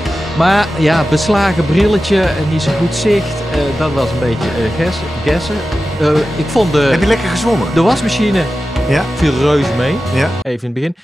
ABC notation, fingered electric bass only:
X:1
M:4/4
L:1/8
Q:1/4=69
K:Ebm
V:1 name="Fingered electric bass" clef=bass
E,,,2 E,,, E,,, E,,, G,,, B,,, B,,, | E,,,2 E,,, E,,, E,,, G,,, B,,, B,,, | =B,,,2 B,,, B,,, B,,, ^D,, ^F,,, ^F,, |]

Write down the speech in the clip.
Maar ja, beslagen brilletje en niet zo goed zicht. dat was een beetje gessen. gessen. Eh, ik vond de, Heb je lekker gezwommen? de wasmachine Ja, viel reuze mee. ja, Even in het begin.